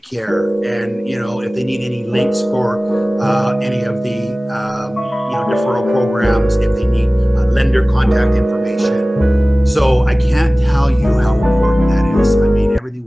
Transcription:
0.27 G#3 D#4 F#4 A#4
0.32 B4 C#5
2.12 G#3 D#4 F#4 A#4
2.17 B4 D#5
2.88 G#3 D#4 F#4 A#4
2.93 B4 C#5
3.22 C#3 G#3 E4
3.27 B4 D#5
4.96 E5 C#6
5.12 D#5 B5
5.33 B4 G#5
5.46 A3 E4 G4 B4
5.51 C5 D5
5.84 A3 E4 G4 B4
5.88 C5 D5
6.21 G#1 G#3 D#4 F#4 A#4
6.26 B4 C#5
6.82 B1
8.05 G#3 D#4 F#4 A#4
8.10 B4 D#5
8.78 G#3 D#4 F#4 A#4
8.83 B4 C#5
9.16 C#3 G#3 D#4
9.20 C#2 E4 B4
9.78 B1
11.01 C#3 G#3 D#4 D#5
11.05 A#1 E4 F#4
11.25 E5
11.39 A1 A2 E3 G3 C4 A5
11.44 D4 B4
11.63 C6
11.75 A2 E3 G3 C4
11.80 D4 E4
12.13 G#1 G#3 D#4 F#4 G#4
12.17 B3 A#4 C#5
12.74 B1

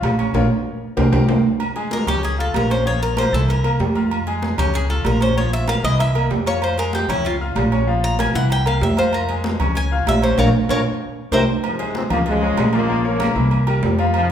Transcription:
Already playing: F4 F5 F6
0.02 A#1, high conga, low timbale, low agogo
0.19 C#4 C#5 C#6, low agogo
0.34 A#1 F4 A#4 C#5, high conga, high timbale
0.97 C2 G4 A#4 C5, high conga, high timbale
1.12 C2 G4 A#4 C5, high conga, high timbale
1.28 G4 A#4 C5, high conga, high timbale
1.60 high conga, low agogo
1.76 G#3 G#4 G#5, high conga, low agogo
1.91 A#4, high conga, low timbale
2.07 C#2 C#4 G4 C#5 C#6, high conga, low conga, low agogo
2.23 G#4, high conga, low agogo
2.38 F4 A4 F5 F6, high conga
2.54 A#1 A#4, high conga, low timbale, low agogo
2.70 C#4 C5 C#5 C#6, low agogo
2.86 F3 F4 C#5 F5, high conga
3.03 A#4
3.17 A#3 A#4 C5 A#5, high conga, low timbale, low agogo
3.32 C2 E3 E4 A4 E5, high conga
3.48 A#4, high conga, low agogo
3.64 A#3 A#4 A#5, high conga, low agogo
3.79 F2 G3 G4 G5, high conga, low timbale
3.95 F4 F5 F6, high conga, low agogo
4.11 high conga, low agogo
4.27 G#3 G#4 G#5, high conga, low agogo
4.42 high conga, low timbale
4.58 C#2 C#4 G4 C#5 C#6, high conga, low conga, low agogo
4.74 G#4, high conga, low agogo
4.89 F4 A4 F5 F6, high conga
5.05 A#1 A#4, high conga, low timbale, low agogo
5.21 C#4 C5 C#5 C#6, high conga, low agogo
5.36 F3 F4 C#5 F5, high conga
5.52 E5, high conga
5.68 A#3 A#4 F5 A#5, high conga, low timbale, low agogo
5.83 C2 E3 E4 D#5 E5, high conga
5.99 E5, high conga, low agogo
6.15 A#3 A#4 A#5, high conga, low agogo
6.30 F2 G3 G4 G5, high conga, low timbale
6.46 F4 C#5 F5 F6, low agogo
6.62 C5, high conga, low agogo
6.78 G#3 G#4 A#4 G#5, low agogo
6.93 G4, high conga, low timbale
7.08 C#2 C#4 E4 C#5 C#6, high conga, low conga, low agogo
7.25 F4, high conga, low agogo
7.40 F4 F5 F6, high conga
7.56 A#1, high conga, low timbale, low agogo
7.72 C#4 C#5 C#6, low agogo
7.87 F3 F4 F5, high conga
8.03 A#5, high conga
8.19 A#3 A#4 G#5 A#5, high conga, low timbale, low agogo
8.34 C2 E3 E4 E5 F#5, high conga
8.50 G5, high conga, low agogo
8.66 A#3 A#4 F5 A#5, high conga, low agogo
8.81 F2 G3 G4 E5 G5, high conga, low timbale
8.97 F4 C5 F5 F6, low agogo
9.13 A#4, high conga, low agogo
9.28 G#3 G#4 G#5, high conga, low agogo
9.44 high conga, low timbale
9.60 C#2 C#4 C#5 C#6, high conga, low conga, low agogo
9.75 G#5, high conga, low agogo
9.91 F4 F5 F6, high conga
10.07 A#1 E5, high conga, low timbale, low agogo
10.22 C#4 C5 C#5 C#6, low agogo
10.38 A#1 F4 A#4 C#5 F5, high conga, high timbale
10.69 A#1 F4 A#4 C#5 F5, high conga, high timbale
11.32 C2 G4 A#4 C5 E5, high conga, high timbale
11.64 G#2 C3 F3, high conga, low agogo
11.79 G#3 G#4 C5, high conga, low agogo
11.95 C4, high conga, low timbale
12.10 C#2 F3 A#3 F4 F5, high conga, low conga, low agogo
12.26 C#3 F3 G#3, high conga, low conga, low agogo
12.42 G#3 G#4 C#5, high conga
12.57 A#1, high conga, low timbale, low agogo
12.73 C#3 F3 A#3 F4 F5, low agogo
12.89 F3 F4 F5, high conga
13.04 C#3 F3 A#3 A#4 C#5, high conga
13.20 high conga, low timbale, low agogo
13.35 C2 E3 E4 E5, high conga
13.51 high conga, low agogo
13.67 G3 G4 A#4, high conga, low agogo
13.82 F2, high conga, low timbale
13.99 F3 F4 F5, low agogo
14.14 G#2 C3 F3, high conga, low agogo

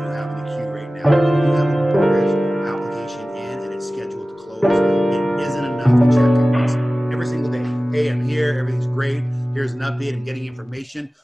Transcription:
Already playing: D3 D4 E4 F4 C5
1.04 D3 D4 E4
1.10 F4 C5
1.94 G3 D4
1.98 F4 A4 A#4
4.62 G3 D4 F4
4.68 A4 A#4
5.85 B2
5.93 B3
6.01 D4
6.09 A4
6.17 C#5

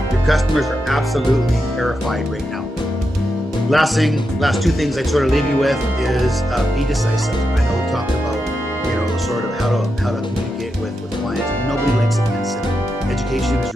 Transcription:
Already playing: C3 A#3 E4 G4
0.00 E4 A#4 C5 G5
0.10 F1 C3 D#3 F3 A3 C4 D#4 F4 A4 C5 D#5 A5, kick, ride
0.23 snare
0.37 snare
0.49 C2 C3 D#3 F3 A3 C4 D#4 F4 A4 C5 D#5 A5, kick, snare, hi-hat pedal, ride
0.86 A1 F3 C4 D#4 G4 A4 C5 G5, kick, ride
1.13 A3 C4 D#4 F4 A4 C5 F5
1.24 A#1 F3 C4 D#4 A4, kick, snare, hi-hat pedal, ride
1.49 G3 A#3 E4 G4 A#4 E5, kick, crash
1.53 C4
1.62 C2 C3 G3 A#3 E4 A#4
2.01 D2 C3 G3 A#3 E4, kick, snare, hi-hat pedal, ride
2.26 ride
2.39 E2 C3 G3 A#3 E4, kick, ride
2.63 muted upright bass stroke
2.77 F2 C3 G3 A#3 E4, kick, snare, hi-hat pedal, ride
3.01 kick, ride
3.15 G2 C3 G3 A#3 E4, kick, ride
3.53 A#2 C3 G3 A#3 E4, kick, snare, hi-hat pedal, ride
3.77 muted upright bass stroke, ride
3.90 A2 C3 G3, snare
3.94 A#3 E4
4.03 snare
4.16 snare
4.29 G2 C3 G3 A#3 E4, floor tom, hi-hat pedal
4.41 floor tom
4.54 snare
4.66 F2 F3 A3 C4 D#4, kick, crash
4.71 A4
4.79 snare
4.92 muted upright bass stroke, snare
5.04 D#2 F3 C4 D#4 A4, kick, snare, hi-hat pedal, ride
5.29 C3 D#3 A3 F4 C5 D#5 A5, kick, crash
5.42 D2 F3 C4 D#4 A4
5.67 D#3 A3 C4 A4 D#5 F5 C6
5.81 C2 F3 C4 D#4 A4, kick, snare, hi-hat pedal, ride
6.05 D#4 G4 A4 C5 G5, ride
6.18 F1 C3 D#3 F3 A3 C4 D#4 F4 C5 D#5 A5, kick, ride
6.23 A4
6.56 G1 F3 A3 C4 D#4 F4 A4 C5 F5, kick, snare, hi-hat pedal, ride
6.81 snare, ride
6.94 A1 C3 D#3 F3 A3 C4 D#4 F4 A4 C5 D#5 A5, kick, ride
7.19 D#3 A3 C4 A4 D#5 F5 C6
7.32 C2 F3 C4 D#4 A4, kick, snare, hi-hat pedal, ride
7.57 C3 D#3 A#3 G#4 D#5 F5 A#5, kick, crash
7.70 F2 C3 F3 G#3 C4 D#4 G#4
7.94 C3 D#3 G#3 F4 C5 D#5 G#5
8.08 D2 F3 C4 D#4 G#4, kick, snare, hi-hat pedal, ride
8.32 D#3 G#3 C4 G#4 D#5 F5 C6, ride
8.45 D#2 F3 C4 D#4 G#4, kick, ride
8.83 F2 F3 C4 D#4 G#4, kick, snare, hi-hat pedal, ride
9.08 E3 G3 A#3 G4 C5 E5 A#5, snare, ride
9.21 C3 G3 A#3 E4 A#4, kick, ride
9.59 A2 C3 G3 A#3 E4, kick, snare, hi-hat pedal, ride
9.84 ride
9.98 G2 C3 G3 A#3 E4, kick, ride
10.22 snare
10.35 E2 C3 G3 A#3 E4, kick, snare, hi-hat pedal, ride
10.60 ride
10.73 G2 D3 F3 B3 F4, kick, ride
10.77 D4
10.98 ride
11.11 D2 G2 F3 B3 D4, kick, snare, hi-hat pedal, ride
11.36 D3 F3 A3 G4 D5 F5 A5, snare, ride
11.49 G1 G2 F3 B3 D4
11.75 D3 F3 B3 G4 D5 F5 B5
11.87 A1 G2 F3 B3 D4, kick, snare, hi-hat pedal, ride
12.12 B3 D4 F4 G4 B4 D5 G5, ride
12.25 G1 G2 F3 B3 D4 F4 G4 B4 F5, kick, ride
12.50 ride
12.63 F1 G2 F3 B3 D4 F4 G4 B4 D5 G5, kick, snare, hi-hat pedal, ride
12.87 muted upright bass stroke, ride
13.01 G1 G2 F3 B3 D4 F4 G4 B4 F5, kick, ride
13.25 snare
13.38 B1 G2 F3 B3 D4 F4 G4 B4 F5, kick, snare, hi-hat pedal, ride
13.63 snare, ride

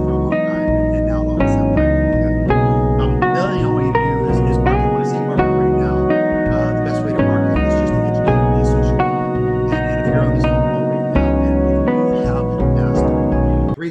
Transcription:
Already playing: C#2 E3 F#3 G#3 B3 D#4 F#4
0.32 D#4
0.54 muted upright bass stroke
0.68 A#1
1.37 G#1 E3 F#3 G#3 B3 C#4 D#4
1.76 C#2 D#4
2.12 A#1
2.46 B1 C#3 F#3 A#3 B3 C#4 F#4 D#5 F#5 A#5
2.50 G#4
2.56 D#4
3.22 F#4
3.43 muted upright bass stroke
3.57 A#1
3.95 A#4
4.27 B1 C#3 F#3 A#3 B3 F4
4.37 F#4
4.66 G#4
5.35 C#2 E3 F#3 G#3 B3 D#4 F#4 C#5
6.10 D#4
6.32 muted upright bass stroke
6.46 A#1
7.16 G#1 E3 F#3 G#3 B3 C#4 D#4
7.54 C#2 D#4
7.90 A#1
8.24 B1 C#3 F#3 A#3 B3 D#4 G#4 A#5
9.00 F#4
9.21 muted upright bass stroke
9.35 A#1
9.72 D#4
10.05 B1 C#3 F#3 A#3 B3 D4
10.15 D#4
10.44 D#4
11.13 C#2 E3 F#3 G#3 B3 C#4 D#4 C#5
11.88 B3
12.09 muted upright bass stroke
12.24 A#1
12.58 B1 D#3 F#3 G#3 B3 C#4 G#4 C#5
12.94 C#2 D#3 F#3 G#3 B3 C#4
13.05 D#4
13.32 B1 G#5
13.68 A#1 C#5

